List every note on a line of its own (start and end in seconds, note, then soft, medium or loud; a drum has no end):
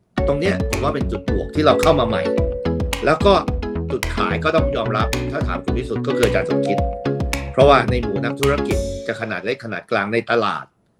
0.17 0.36 F#1 loud
0.17 0.46 A3 medium
0.17 0.46 C#4 medium
0.17 0.46 F#4 medium
0.17 0.26 F#4 medium
0.17 0.46 A4 medium
0.17 0.61 C#5 loud
0.17 kick loud
0.32 muted clean electric guitar stroke soft
0.45 0.63 F#2 loud
0.45 0.54 B3 medium
0.60 1.24 A4 medium
0.60 kick medium
0.72 0.91 F#1 loud
0.72 1.01 A3 medium
0.72 1.01 C#4 medium
0.72 0.81 C#4 medium
0.72 1.01 F#4 medium
0.72 1.01 A4 medium
0.72 finger snap loud
0.87 muted clean electric guitar stroke soft
1.01 1.19 F#2 loud
1.01 kick medium
1.15 1.22 C#4 medium
1.28 1.46 F#1 loud
1.28 1.50 A3 medium
1.28 1.36 B3 medium
1.28 1.50 C#4 medium
1.28 1.50 F#4 medium
1.28 1.71 A4 medium
1.28 1.50 B4 medium
1.28 kick medium
1.55 1.73 F#2 medium
1.55 muted clean electric guitar stroke soft
1.70 1.98 A3 medium
1.70 1.77 C#4 medium
1.70 1.98 C#4 medium
1.70 1.99 F#4 medium
1.70 1.99 G#4 medium
1.70 2.12 B4 medium
1.83 2.12 F#1 medium
1.83 finger snap loud
2.10 2.28 F#2 loud
2.10 2.19 A3 medium
2.10 2.24 C#5 medium
2.25 2.38 A3 medium
2.25 2.38 C#4 medium
2.25 2.38 F#4 medium
2.25 2.38 A4 medium
2.25 3.31 B4 medium
2.38 2.56 E1 loud
2.38 2.46 E4 medium
2.38 kick loud
2.52 muted clean electric guitar stroke soft
2.65 2.94 E2 loud
2.65 2.94 G#3 medium
2.65 2.74 B3 medium
2.65 2.94 B3 medium
2.65 2.94 E4 medium
2.65 2.94 G#4 medium
2.80 kick medium
2.93 3.11 E1 loud
2.93 3.01 C#4 medium
2.93 finger snap loud
3.07 muted clean electric guitar stroke soft
3.20 3.39 E2 loud
3.20 3.42 G#3 medium
3.20 3.42 B3 medium
3.20 3.42 E4 medium
3.20 3.42 G#4 loud
3.20 kick medium
3.35 3.42 C#4 medium
3.48 3.66 E1 loud
3.48 3.56 B3 medium
3.48 kick medium
3.62 3.91 G#3 medium
3.62 3.91 B3 medium
3.62 3.91 E4 medium
3.62 3.91 G#4 loud
3.75 3.93 E2 loud
3.75 muted clean electric guitar stroke soft
3.90 3.98 C#4 medium
4.03 4.21 E1 loud
4.03 finger snap loud
4.17 4.38 G#3 medium
4.17 4.38 B3 medium
4.17 4.39 E4 medium
4.17 4.39 G#4 loud
4.30 4.48 E2 medium
4.30 4.39 B3 medium
4.58 4.76 B1 loud
4.58 4.86 B3 medium
4.58 4.67 B3 medium
4.58 4.87 C#4 medium
4.58 4.87 D4 medium
4.58 4.87 F#4 medium
4.58 5.02 C#5 medium
4.58 kick loud
4.73 muted clean electric guitar stroke soft
4.85 5.03 B2 loud
4.85 4.94 A3 medium
5.00 5.64 A4 medium
5.00 kick medium
5.13 5.31 B1 loud
5.13 5.42 B3 medium
5.13 5.42 C#4 medium
5.13 5.22 C#4 medium
5.13 5.42 D4 medium
5.13 5.42 F#4 loud
5.13 finger snap loud
5.28 muted clean electric guitar stroke soft
5.41 5.59 B2 loud
5.41 kick medium
5.55 5.63 C#4 medium
5.68 5.86 B1 loud
5.68 5.90 B3 medium
5.68 5.77 B3 medium
5.68 5.90 C#4 medium
5.68 5.90 D4 medium
5.68 5.90 F#4 medium
5.68 6.08 A4 medium
5.68 kick medium
5.96 6.14 B2 loud
5.96 muted clean electric guitar stroke soft
6.10 6.39 B3 medium
6.10 6.39 C#4 medium
6.10 6.18 C#4 medium
6.10 6.39 D4 medium
6.10 6.39 F#4 medium
6.10 6.52 B4 loud
6.23 6.41 B1 loud
6.23 finger snap loud
6.50 6.86 C#3 loud
6.50 6.95 G#3 medium
6.50 6.59 G#3 medium
6.50 6.95 C#4 medium
6.50 6.95 F4 medium
6.50 6.95 G#4 medium
6.50 6.65 C#5 medium
6.66 7.72 F5 loud
6.78 6.87 C#4 medium
6.78 kick loud
6.93 muted clean electric guitar stroke soft
7.05 7.24 C#3 medium
7.05 7.34 G#3 medium
7.05 7.14 B3 medium
7.05 7.34 C#4 medium
7.05 7.34 F4 medium
7.05 7.34 G#4 medium
7.20 kick medium
7.33 7.51 C#2 loud
7.33 7.42 C#4 medium
7.33 finger snap loud
7.48 muted clean electric guitar stroke soft
7.60 7.79 C#3 loud
7.60 7.82 G#3 medium
7.60 7.83 C#4 medium
7.60 7.83 F4 medium
7.60 7.83 G#4 loud
7.60 kick loud
7.76 7.83 C#4 medium
7.88 8.06 C#2 loud
7.88 7.97 B3 medium
7.88 kick medium
8.03 8.31 G#3 medium
8.03 8.31 C#4 medium
8.03 8.31 F4 medium
8.03 8.32 G#4 loud
8.16 8.34 C#3 loud
8.16 muted clean electric guitar stroke soft
8.30 8.38 C#4 medium
8.43 8.61 C#2 loud
8.43 finger snap loud
8.58 8.71 G#3 medium
8.58 8.70 C#4 medium
8.58 8.71 F4 medium
8.58 8.71 G#4 loud
8.71 8.96 F#1 loud
8.71 8.87 A3 medium
8.71 8.97 A3 medium
8.71 8.97 C#4 medium
8.71 8.97 F#4 medium
8.71 8.97 A4 medium
8.71 8.97 C#5 medium
8.71 kick loud
8.71 crash medium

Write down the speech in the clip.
ตรงเนี้ยผมว่าเป็นจุดบวกที่เราเข้ามาใหม่แล้วก็จุดขายก็ต้องยอมรับ ถ้าถามคุณวิสุทธ์ก็คืออาจารย์สมคิดเพราะว่าในหมู่นักธุรกิจจะขนาดเล็กขนาดกลางในตลาด